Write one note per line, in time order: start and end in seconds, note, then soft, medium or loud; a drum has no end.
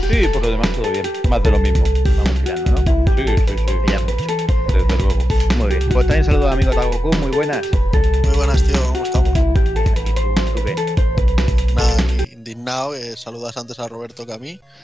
0.00 0.12 E1 loud
0.00 0.20 G4 medium
0.00 closed hi-hat medium
0.13 0.81 E1 loud
0.13 kick medium
0.13 closed hi-hat loud
0.23 0.40 A4 medium
0.23 closed hi-hat medium
0.33 closed hi-hat medium
0.43 0.82 B4 medium
0.43 closed hi-hat medium
0.63 snare loud
0.63 closed hi-hat medium
0.74 closed hi-hat medium
0.84 1.01 A4 medium
0.84 closed hi-hat medium
0.94 closed hi-hat medium
1.04 1.21 G4 medium
1.04 closed hi-hat medium
1.14 closed hi-hat medium
1.24 1.44 E1 loud
1.24 1.42 B4 medium
1.24 kick medium
1.24 closed hi-hat medium
1.45 1.74 C2 loud
1.45 2.02 A4 loud
1.45 kick loud
1.45 closed hi-hat medium
1.55 closed hi-hat soft
1.65 closed hi-hat medium
1.75 2.04 C2 loud
1.75 kick medium
1.75 closed hi-hat loud
1.85 closed hi-hat medium
1.95 closed hi-hat medium
2.05 2.44 C2 loud
2.05 2.22 G4 medium
2.05 kick medium
2.05 open hi-hat medium
2.26 snare loud
2.26 closed hi-hat medium
2.36 closed hi-hat medium
2.46 2.84 F#4 medium
2.46 closed hi-hat medium
2.56 closed hi-hat medium
2.66 2.86 C2 loud
2.66 kick loud
2.66 closed hi-hat medium
2.77 closed hi-hat medium
2.86 3.06 C2 loud
2.86 3.04 E4 medium
2.86 kick medium
2.86 closed hi-hat medium
3.07 3.36 A1 loud
3.07 3.24 G4 loud
3.07 kick loud
3.07 closed hi-hat medium
3.17 closed hi-hat soft
3.27 3.44 A4 medium
3.27 closed hi-hat medium
3.37 4.20 A1 loud
3.37 kick medium
3.37 closed hi-hat medium
3.47 3.64 B4 medium
3.47 closed hi-hat medium
3.58 closed hi-hat medium
3.68 4.06 C5 medium
3.68 closed hi-hat medium
3.88 snare loud
3.88 closed hi-hat medium
3.98 closed hi-hat medium
4.08 4.25 B4 medium
4.08 closed hi-hat medium
4.18 4.47 E3 loud
4.18 closed hi-hat medium
4.29 4.46 A4 medium
4.29 closed hi-hat medium
4.39 closed hi-hat medium
4.49 4.68 A1 loud
4.49 4.66 C5 medium
4.49 kick medium
4.49 closed hi-hat medium
4.69 4.98 B1 loud
4.69 5.26 B4 medium
4.69 kick loud
4.69 closed hi-hat medium
4.79 closed hi-hat soft
4.89 snare loud
4.89 closed hi-hat medium
5.00 5.29 B1 loud
5.00 kick medium
5.00 closed hi-hat loud
5.10 closed hi-hat medium
5.20 closed hi-hat medium
5.30 5.72 B1 loud
5.30 5.47 A4 medium
5.30 kick medium
5.30 closed hi-hat medium
5.30 open hi-hat medium
5.40 closed hi-hat medium
5.50 snare loud
5.50 closed hi-hat medium
5.61 closed hi-hat medium
5.70 5.90 C2 loud
5.70 5.87 G4 medium
5.70 closed hi-hat medium
5.81 closed hi-hat medium
5.91 6.10 B1 loud
5.91 6.29 F#4 medium
5.91 kick loud
5.91 closed hi-hat medium
6.01 closed hi-hat medium
6.11 6.30 B1 loud
6.11 kick medium
6.11 closed hi-hat medium
6.31 6.61 E1 loud
6.31 6.48 F#4 loud
6.31 kick loud
6.31 closed hi-hat medium
6.42 closed hi-hat soft
6.52 6.68 G4 medium
6.52 closed hi-hat medium
6.62 7.30 E1 loud
6.62 kick medium
6.62 closed hi-hat loud
6.72 6.89 A4 medium
6.72 closed hi-hat medium
6.82 closed hi-hat medium
6.92 7.30 B4 medium
6.92 closed hi-hat medium
7.12 snare loud
7.12 closed hi-hat medium
7.23 closed hi-hat medium
7.33 7.50 A4 medium
7.33 closed hi-hat medium
7.43 closed hi-hat medium
7.53 7.70 G4 medium
7.53 closed hi-hat medium
7.63 closed hi-hat medium
7.73 7.93 E1 loud
7.73 7.90 B4 medium
7.73 kick medium
7.73 closed hi-hat medium
7.93 8.23 C2 loud
7.93 8.51 A4 loud
7.93 kick loud
7.93 closed hi-hat medium
8.04 closed hi-hat soft
8.14 closed hi-hat medium
8.24 8.53 C2 loud
8.24 kick medium
8.24 closed hi-hat loud
8.34 closed hi-hat medium
8.44 closed hi-hat medium
8.54 8.93 C2 loud
8.54 8.71 G4 medium
8.54 kick medium
8.54 open hi-hat medium
8.74 snare loud
8.74 closed hi-hat medium
8.85 closed hi-hat medium
8.95 9.33 F#4 medium
8.95 closed hi-hat medium
9.05 closed hi-hat medium
9.15 9.35 C2 loud
9.15 kick loud
9.15 closed hi-hat medium
9.25 closed hi-hat medium
9.35 9.55 C2 loud
9.35 9.52 E4 medium
9.35 kick medium
9.35 closed hi-hat medium
9.55 9.85 A1 loud
9.55 9.72 G4 loud
9.55 kick loud
9.55 closed hi-hat medium
9.66 closed hi-hat soft
9.76 9.93 A4 medium
9.76 closed hi-hat medium
9.86 10.69 A1 loud
9.86 kick medium
9.86 closed hi-hat loud
9.96 10.13 B4 medium
9.96 closed hi-hat medium
10.06 closed hi-hat medium
10.16 10.55 C5 medium
10.16 closed hi-hat medium
10.37 snare loud
10.37 closed hi-hat medium
10.47 closed hi-hat medium
10.57 10.74 B4 medium
10.57 closed hi-hat medium
10.67 10.96 E3 loud
10.67 closed hi-hat medium
10.77 10.94 A4 medium
10.77 closed hi-hat medium
10.87 closed hi-hat medium
10.97 11.17 A1 loud
10.97 11.15 C5 medium
10.97 kick medium
10.97 closed hi-hat medium
11.18 11.47 B1 loud
11.18 11.75 B4 medium
11.18 kick loud
11.18 closed hi-hat medium
11.28 closed hi-hat soft
11.38 snare loud
11.38 closed hi-hat medium
11.48 11.77 B1 loud
11.48 kick medium
11.48 closed hi-hat loud
11.58 closed hi-hat medium
11.68 closed hi-hat medium
11.78 12.25 B1 loud
11.78 11.96 A4 medium
11.78 kick medium
11.78 closed hi-hat medium
11.78 open hi-hat medium
11.89 closed hi-hat medium
11.99 snare loud
11.99 closed hi-hat medium
12.09 closed hi-hat medium
12.19 12.25 G4 medium
12.19 closed hi-hat medium